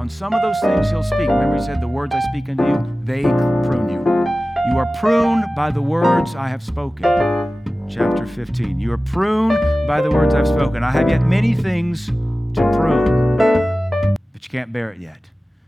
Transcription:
Already playing: D#2
0.32 F5
0.62 G3 A#3 C4 D4 D#5
0.77 G#1
1.12 D5
1.27 G3 A#3 C4 D4 F5
1.75 D#2
2.11 G5
2.24 C2
2.58 F3 G#3 C4 D4
2.74 A#1
3.23 B1 F3 G#3 C4 D4
3.72 F1
4.06 F3 G#3 C4 F4
4.26 G5
4.56 F5
4.71 D#2
5.05 D#5
5.20 E2 G5
5.70 A#2
6.01 F3 G3 A#3 C4 A#5
6.19 A2
6.68 D2
7.03 F4 C5 D5 F5
7.17 G#1 D4 F4 G#4 D5
7.66 G1
8.00 F3 G#3 B3 D4
8.49 B1
8.64 C2
9.13 D#2
9.50 D5
9.62 D2
9.95 C5, muted upright bass stroke
10.11 C2 D#3 G3 A#3 D4
10.59 A1
10.94 G3 B3 C4 E4
11.09 B1
11.59 G#1
12.08 A#1
12.57 G1 G#3 A#3 C#4 F4
12.89 A3 B3 D4 F#4
13.06 B1
13.38 A3 B3 D4 A4 E5, muted upright bass stroke
13.55 F#2
13.92 D5
14.03 G2

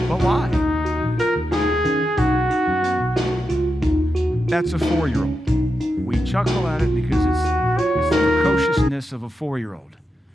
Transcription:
Already playing: B1
0.19 B1 G#3 C#4 F4 F#4 C#5, kick, snare, closed hi-hat
0.52 D#2 D#4, kick, closed hi-hat
0.85 F#4, closed hi-hat
1.02 A#1
1.18 F4 A#4, closed hi-hat
1.36 D#2
1.51 D#4 G#4, snare, closed hi-hat
1.84 D#3 C#4, closed hi-hat
2.17 B1 D#4 F#4, kick, closed hi-hat
2.50 D#4, closed hi-hat
2.67 F#2
2.83 B3, closed hi-hat
3.00 B1
3.16 F#4, snare, closed hi-hat
3.49 C#2 F4, closed hi-hat
3.82 D#2 D#4, kick, closed hi-hat
4.15 F#4, closed hi-hat
4.32 A#1
4.48 F4, closed hi-hat
4.65 D#2
4.81 D#4, snare, closed hi-hat
5.14 C#2 C#4, closed hi-hat
5.47 B1 D#4, kick, closed hi-hat
5.80 D#4, closed hi-hat
5.97 F#2
6.13 B3, kick, closed hi-hat
6.30 B1
6.46 F#4, snare, closed hi-hat
6.79 B1 F4, kick, closed hi-hat
7.12 D#2 D#4 F#4, kick, closed hi-hat
7.45 F#4, closed hi-hat
7.62 A#1
7.78 F4 C#5, closed hi-hat
7.95 D#2
8.11 D#4 A#4, snare, closed hi-hat
8.44 C#2 C#4, closed hi-hat
8.77 B1 D#4 G#4, kick, closed hi-hat

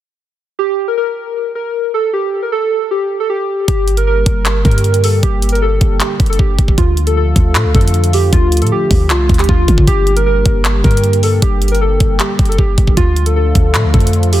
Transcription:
0.59 G4
0.88 A#4
0.97 A#4
1.55 A#4
1.94 A4
2.13 G4
2.43 A#4
2.52 A4
2.91 G4
3.20 A4
3.30 G4
3.68 G1 D3 G3 A#3 G4, kick, closed hi-hat
3.88 closed hi-hat
3.97 A#4, closed hi-hat
4.07 A#4
4.26 G1, kick, closed hi-hat
4.45 clap, closed hi-hat
4.65 G2 A#4, kick, closed hi-hat
4.71 closed hi-hat
4.78 closed hi-hat
4.84 closed hi-hat
4.94 closed hi-hat
5.04 A4, open hi-hat
5.23 G1 G4, kick, closed hi-hat
5.42 closed hi-hat
5.49 A#4, closed hi-hat
5.55 closed hi-hat
5.62 A4
5.81 G1, kick, closed hi-hat
6.00 G4, clap, closed hi-hat
6.20 G1, kick, closed hi-hat
6.26 A4, closed hi-hat
6.33 closed hi-hat
6.39 G1 G4, kick
6.59 G1, kick, closed hi-hat
6.68 kick
6.78 D2 F3 A3 F4, kick, closed hi-hat
6.97 closed hi-hat
7.07 A4, closed hi-hat
7.17 A4
7.36 D2, kick, closed hi-hat
7.55 A2, clap, closed hi-hat
7.65 D2
7.75 F2 A4, kick, closed hi-hat
7.81 closed hi-hat
7.88 closed hi-hat
7.94 closed hi-hat
8.04 closed hi-hat
8.13 G4, open hi-hat
8.33 D2 F4, kick, closed hi-hat
8.52 closed hi-hat
8.57 closed hi-hat
8.62 A2 A4, closed hi-hat
8.67 closed hi-hat
8.72 G4
8.91 D2, kick, open hi-hat
9.10 C2 F4, clap, closed hi-hat
9.29 D2, kick, closed hi-hat
9.34 closed hi-hat
9.39 G4, clap, closed hi-hat
9.44 closed hi-hat
9.49 D2 F4, kick
9.68 D3, kick, closed hi-hat
9.78 kick
9.87 G1 G3 A#3 G4, kick, closed hi-hat
10.07 closed hi-hat
10.16 A#4, closed hi-hat
10.26 A#4
10.46 G1, kick, closed hi-hat
10.65 clap, closed hi-hat
10.84 G2 A#4, kick, closed hi-hat
10.91 closed hi-hat
10.97 closed hi-hat
11.04 closed hi-hat
11.13 closed hi-hat
11.23 A4, open hi-hat
11.42 G1 G4, kick, closed hi-hat
11.62 closed hi-hat
11.68 A#4, closed hi-hat
11.75 closed hi-hat
11.81 A4
12.00 G1, kick, closed hi-hat
12.20 G4, clap, closed hi-hat
12.39 G1, kick, closed hi-hat
12.45 A4, closed hi-hat
12.52 closed hi-hat
12.59 G1 G4, kick
12.78 G1, kick, closed hi-hat
12.87 kick
12.97 D2 D3 F3 A3 F4, kick, closed hi-hat
13.16 closed hi-hat
13.26 A4, closed hi-hat
13.36 A4
13.55 D2, kick, closed hi-hat
13.74 A2, clap, closed hi-hat
13.84 D2
13.94 F2 A4, kick, closed hi-hat
14.00 closed hi-hat
14.07 closed hi-hat
14.13 closed hi-hat
14.23 closed hi-hat
14.33 G4, open hi-hat

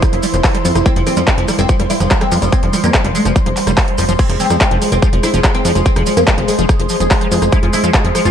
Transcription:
Already playing: E3 E4 C5 C6
0.02 F3, kick, cross-stick, closed hi-hat, cabasa
0.13 F1 F3, closed hi-hat
0.23 G3, open hi-hat, cabasa
0.34 F1 F3, cross-stick, closed hi-hat, cabasa
0.44 F3, kick, clap, open hi-hat, cabasa
0.55 G3, cross-stick, closed hi-hat
0.65 F2 F3, open hi-hat, cabasa
0.75 F1 F3, cross-stick, closed hi-hat, cabasa
0.86 G3 C4, kick, closed hi-hat, cabasa
0.96 F1 F3, closed hi-hat
1.07 F3 C4, cross-stick, open hi-hat, cabasa
1.17 F2 F3 G3, closed hi-hat, cabasa
1.27 F3 C4, kick, cross-stick, clap, closed hi-hat, cabasa
1.38 F1 F3, closed hi-hat
1.48 F3 G3, cross-stick, open hi-hat, cabasa
1.59 F1 F3 C4, closed hi-hat, cabasa
1.69 F3, kick, closed hi-hat, cabasa
1.80 F1 F3 G3, cross-stick, closed hi-hat
1.90 F3 E4, open hi-hat, cabasa
2.00 F1 F3, cross-stick, closed hi-hat, cabasa
2.11 F3 G3, kick, clap, closed hi-hat, cabasa
2.21 F3 C4, cross-stick, closed hi-hat
2.32 F2 F3, open hi-hat, cabasa
2.42 F1 F3 G3, closed hi-hat, cabasa
2.52 F3 C4, kick, cross-stick, closed hi-hat, cabasa
2.63 F1 F3, closed hi-hat
2.73 F3 G3, cross-stick, open hi-hat, cabasa
2.84 F2 F3 A#3, closed hi-hat, cabasa
2.94 F3, kick, cross-stick, clap, closed hi-hat, cabasa
3.05 F1 F3 G3, closed hi-hat
3.15 F3 G#3, open hi-hat, cabasa
3.25 F1 F3, cross-stick, closed hi-hat, cabasa
3.36 G3, kick, closed hi-hat, cabasa
3.46 F1 F3, cross-stick, closed hi-hat
3.57 clap, open hi-hat, cabasa
3.67 F1 G3, cross-stick, closed hi-hat, cabasa
3.77 F3, kick, clap, open hi-hat, cabasa
3.88 closed hi-hat
3.98 F1 F3, cross-stick, open hi-hat, cabasa
4.09 F1 F3, closed hi-hat, cabasa
4.19 F3 G#3 C4 G#4, kick, closed hi-hat, crash, cabasa
4.29 F1 F3, cross-stick, closed hi-hat
4.40 F3 C4, open hi-hat, cabasa
4.50 F2 F3, cross-stick, closed hi-hat, cabasa
4.61 F3 C4, kick, clap, closed hi-hat, cabasa
4.71 F1 F3, closed hi-hat
4.82 F3, cross-stick, open hi-hat, cabasa
4.92 F1 F3 C4, closed hi-hat, cabasa
5.02 F3, kick, cross-stick, closed hi-hat, cabasa
5.13 F1 F3, closed hi-hat
5.23 F3 E4, cross-stick, open hi-hat, cabasa
5.34 F1 F3, closed hi-hat, cabasa
5.44 F3, kick, clap, closed hi-hat, cabasa
5.55 F3 C4, cross-stick, closed hi-hat
5.65 F2 F3, open hi-hat, cabasa
5.75 F1 F3, cross-stick, closed hi-hat, cabasa
5.86 F3 C4, kick, closed hi-hat, cabasa
5.96 F1 F3, cross-stick, closed hi-hat
6.06 F3, open hi-hat, cabasa
6.17 F2 F3 A#3, closed hi-hat, cabasa
6.27 F3, kick, cross-stick, clap, closed hi-hat, cabasa
6.38 F1 F3, closed hi-hat
6.48 F3 G#3, open hi-hat, cabasa
6.58 F1 F3, closed hi-hat, cabasa
6.69 kick, cross-stick, closed hi-hat, cabasa
6.79 F1 F3, closed hi-hat
6.89 F3, open hi-hat, cabasa
7.00 F1 F3, cross-stick, closed hi-hat, cabasa
7.11 F3, kick, clap, open hi-hat, cabasa
7.21 F3, cross-stick, closed hi-hat
7.32 F2 F3, open hi-hat, cabasa
7.42 F1 F3, cross-stick, closed hi-hat, cabasa
7.52 F3 E4, kick, closed hi-hat, cabasa
7.63 F1 F3, closed hi-hat
7.73 F3 E4, cross-stick, open hi-hat, cabasa
7.84 F2 F3, closed hi-hat, cabasa
7.94 F3, kick, cross-stick, clap, closed hi-hat, cabasa
8.04 F1 F3, closed hi-hat
8.15 F3, cross-stick, open hi-hat, cabasa
8.25 F1 F3 F4, closed hi-hat, cabasa

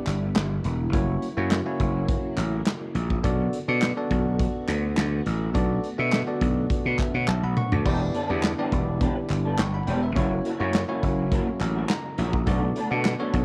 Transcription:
Already playing: D3 G3 B3 D4 E4 G4 D5
0.07 G1, clap, closed hi-hat
0.35 G1, snare, clap, closed hi-hat
0.64 E1, closed hi-hat
0.93 F#1 C#3 F#3 A#3 C#4 E4 F#4 C#5, kick, closed hi-hat
1.22 closed hi-hat
1.37 F#2 A#3 C#4 E4 F#4 C#5
1.51 snare, clap, closed hi-hat
1.66 A#3 C#4 E4 F#4 C#5
1.80 F#1, kick, closed hi-hat
2.09 kick, closed hi-hat
2.37 A1, clap, closed hi-hat
2.66 snare, clap, closed hi-hat
2.95 A#1, closed hi-hat
3.10 kick
3.23 B1 D3 A3 B3 D4 F#4 A4 D5, kick, closed hi-hat
3.53 closed hi-hat
3.68 B2 B3 D4 F#4 A4 D5
3.82 snare, clap, closed hi-hat
3.97 B3 D4 F#4 A4 D5
4.11 B1, kick, closed hi-hat
4.39 kick, closed hi-hat
4.68 D2, clap, closed hi-hat
4.97 D2, snare, clap, closed hi-hat
5.26 A1, closed hi-hat
5.54 B1 B3 D4 F#4 A4 D5, kick, closed hi-hat
5.84 closed hi-hat
5.98 B2 B3 D4 F#4 A4 E5
6.12 snare, clap, closed hi-hat
6.27 B3 D4 F#4 A4 D5
6.41 B1, kick, closed hi-hat
6.70 kick, closed hi-hat
6.85 B2
6.99 B4 E5, kick, clap, closed hi-hat
7.14 B2 C#5 F#5
7.28 B1 E5 A5, clap, high tom
7.43 B1 F#5 B5
7.57 F#5 C#6, mid tom
7.72 D2 A5 D6, floor tom
7.85 E1 G3 B3 D4 E4 G4 D5, kick, crash
8.01 muted clean electric guitar stroke
8.14 B3 D4 A4, closed hi-hat
8.29 E2 B3 D4 E4 G4 D5
8.43 muted clean electric guitar stroke, snare, clap, closed hi-hat
8.58 B3 D4 E4 G4 D5
8.72 E1, muted clean electric guitar stroke, kick, closed hi-hat
8.87 muted clean electric guitar stroke
9.01 B3 D4 G4, kick, closed hi-hat
9.16 muted clean electric guitar stroke
9.29 G1, muted clean electric guitar stroke, clap, closed hi-hat
9.45 B3 D4 A4
9.58 G1 G5 C#6, snare, clap, closed hi-hat
9.74 F#5 B5, muted clean electric guitar stroke
9.87 E1 B3 D4 G4 D5 G5, closed hi-hat
10.02 B4 E5, muted clean electric guitar stroke
10.15 F#1 C#3 F#3 A#3 C#4 E4 F#4 C#5, kick, closed hi-hat
10.31 muted clean electric guitar stroke
10.45 A#3 E4 F#4, closed hi-hat
10.60 F#2 A#3 C#4 E4 F#4 C#5
10.74 muted clean electric guitar stroke, snare, clap, closed hi-hat
10.88 A#3 C#4 E4 F#4 C#5
11.03 F#1, muted clean electric guitar stroke, kick, closed hi-hat
11.18 muted clean electric guitar stroke
11.31 A#3 E4 F#4, kick, closed hi-hat
11.47 muted clean electric guitar stroke
11.60 A1, muted clean electric guitar stroke, clap, closed hi-hat
11.75 A#3 E4 F#4
11.89 A#5, snare, clap, closed hi-hat
12.04 muted clean electric guitar stroke
12.18 A#1 A#3 E4 F#4, closed hi-hat
12.33 muted clean electric guitar stroke, kick
12.46 B1 D3 A3 B3 D4 F#4 A4 D5, kick, closed hi-hat
12.62 muted clean electric guitar stroke
12.76 A3 D4 A4, closed hi-hat
12.91 B2 A3 B3 D4 F#4 A4 D5
13.05 muted clean electric guitar stroke, snare, clap, closed hi-hat
13.19 A3 B3 D4 F#4 A4 C#5
13.34 B1, muted clean electric guitar stroke, kick, closed hi-hat

